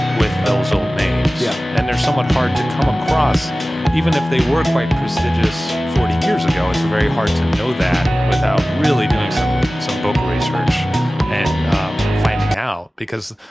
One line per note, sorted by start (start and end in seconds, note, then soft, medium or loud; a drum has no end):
0.00 0.98 B2 medium
0.00 0.45 D#3 medium
0.00 0.41 F#5 medium
0.20 0.43 F#2 medium
0.20 0.99 B3 medium
0.20 kick loud
0.20 snare medium
0.44 0.58 B2 medium
0.44 1.77 D#3 medium
0.44 0.70 D#5 medium
0.44 closed hi-hat medium
0.71 0.84 G#2 medium
0.71 2.04 F#3 medium
0.71 1.46 D#5 medium
0.71 kick medium
0.99 1.21 B1 medium
0.99 1.51 B3 medium
0.99 closed hi-hat medium
1.25 2.56 D#4 medium
1.25 kick loud
1.25 snare medium
1.51 2.29 B3 medium
1.51 closed hi-hat medium
1.77 2.00 B1 medium
1.77 3.08 B2 medium
1.77 2.02 F#5 medium
1.77 kick loud
1.91 snare soft
2.03 2.55 D#3 medium
2.03 2.58 F#5 medium
2.03 closed hi-hat medium
2.29 2.52 F#2 medium
2.29 3.08 B3 medium
2.29 kick medium
2.29 snare loud
2.55 2.67 B2 loud
2.55 3.86 D#3 medium
2.55 2.82 G#5 medium
2.55 closed hi-hat medium
2.81 2.93 G#2 medium
2.81 3.87 F#3 medium
2.81 3.06 F#5 medium
2.81 kick loud
3.08 3.31 B1 medium
3.08 3.59 B3 medium
3.08 3.57 F#5 medium
3.08 closed hi-hat medium
3.34 3.87 D#4 medium
3.34 kick loud
3.34 snare loud
3.60 4.39 B3 medium
3.60 closed hi-hat medium
3.85 4.09 E2 medium
3.85 4.12 E3 medium
3.85 4.11 G#5 medium
3.85 kick loud
4.12 4.64 E3 medium
4.12 4.67 G#5 loud
4.12 closed hi-hat medium
4.39 4.61 B1 medium
4.39 5.17 B3 medium
4.39 kick loud
4.39 snare medium
4.65 5.94 E3 medium
4.65 4.77 E3 medium
4.65 4.92 E5 medium
4.65 closed hi-hat medium
4.91 5.02 C#3 medium
4.91 6.22 G#3 medium
4.91 5.15 G#5 medium
4.91 kick medium
5.17 5.40 E2 medium
5.17 5.69 B3 medium
5.17 5.66 G#5 loud
5.17 closed hi-hat medium
5.43 6.75 E4 medium
5.43 kick medium
5.43 snare loud
5.69 6.48 B3 medium
5.69 5.97 E5 medium
5.69 closed hi-hat medium
5.96 6.18 E2 medium
5.96 6.21 E3 medium
5.96 6.22 F#5 medium
5.96 kick loud
6.22 6.74 E3 medium
6.22 6.50 F#5 medium
6.22 closed hi-hat medium
6.48 6.71 B1 medium
6.48 7.27 B3 medium
6.48 7.50 G#5 medium
6.48 kick medium
6.48 snare loud
6.74 6.86 E3 medium
6.74 7.80 E3 medium
6.74 closed hi-hat medium
7.01 7.12 C#3 medium
7.01 7.79 G#3 medium
7.01 kick loud
7.27 7.49 E2 medium
7.27 8.58 B3 medium
7.27 closed hi-hat medium
7.53 7.80 E4 medium
7.53 kick loud
7.53 snare loud
7.80 8.46 B1 medium
7.80 8.05 B2 medium
7.80 snare medium
7.93 snare medium
8.05 8.30 B2 medium
8.05 9.37 B2 medium
8.05 8.31 D#3 medium
8.05 8.31 F#3 medium
8.05 8.30 F#5 medium
8.05 kick loud
8.32 8.55 B2 medium
8.32 8.56 D#3 medium
8.32 8.83 D#3 medium
8.32 8.45 F#5 medium
8.32 closed hi-hat medium
8.45 8.57 E5 medium
8.57 8.80 F#2 medium
8.57 8.82 B2 medium
8.57 8.82 D#3 medium
8.57 9.36 B3 medium
8.57 8.82 D#5 medium
8.57 kick loud
8.57 snare medium
8.84 8.95 B2 medium
8.84 9.08 B2 medium
8.84 10.15 D#3 medium
8.84 9.08 D#3 medium
8.84 9.11 F#5 medium
8.84 closed hi-hat medium
9.10 9.21 G#2 medium
9.10 9.35 B2 medium
9.10 9.35 D#3 medium
9.10 11.19 F#3 medium
9.10 9.36 F#3 loud
9.10 9.35 G#5 medium
9.10 kick loud
9.37 9.59 B1 medium
9.37 9.60 B2 medium
9.37 9.61 D#3 medium
9.37 9.88 B3 medium
9.37 9.85 F#5 loud
9.37 closed hi-hat medium
9.63 9.86 B2 medium
9.63 9.87 D#3 medium
9.63 11.71 D#4 medium
9.63 kick loud
9.63 snare loud
9.89 10.13 B2 medium
9.89 10.13 D#3 medium
9.89 10.66 B3 medium
9.89 closed hi-hat medium
10.15 10.38 B1 medium
10.15 11.46 B2 medium
10.15 10.40 B2 medium
10.15 10.40 D#3 medium
10.15 10.40 F#3 medium
10.15 10.39 A#5 medium
10.15 kick loud
10.41 10.65 B2 medium
10.41 10.92 D#3 medium
10.41 10.66 D#3 medium
10.41 10.55 A#5 medium
10.41 closed hi-hat medium
10.55 10.68 G#5 medium
10.67 10.90 F#2 medium
10.67 10.91 B2 medium
10.67 10.92 D#3 medium
10.67 11.46 B3 medium
10.67 10.95 F#5 medium
10.67 kick loud
10.67 snare loud
10.93 11.05 B2 loud
10.93 11.18 B2 medium
10.93 11.98 D#3 medium
10.93 11.18 D#3 medium
10.93 11.21 A#5 medium
10.93 closed hi-hat medium
11.19 11.31 G#2 medium
11.19 11.45 B2 medium
11.19 11.45 D#3 medium
11.19 12.02 F#3 medium
11.19 11.45 F#3 medium
11.19 11.48 B5 medium
11.19 kick loud
11.45 11.68 D#2 medium
11.45 11.70 B2 medium
11.45 11.71 D#3 medium
11.45 12.54 B3 medium
11.45 11.94 A#5 loud
11.45 closed hi-hat medium
11.72 11.97 B2 medium
11.72 11.97 D#3 medium
11.72 12.54 D#4 medium
11.72 kick medium
11.72 snare medium
11.98 12.54 G#1 medium
11.98 12.24 G#2 medium
11.98 12.24 D#3 medium
11.98 12.24 G#3 medium
11.98 closed hi-hat medium
12.25 12.54 G#2 medium
12.25 12.50 G#2 medium
12.25 12.50 D#3 medium
12.25 12.51 G#3 medium
12.25 12.49 F#5 medium
12.25 kick loud
12.38 snare soft
12.51 12.54 D#3 medium
12.51 12.54 F#5 loud
12.51 closed hi-hat medium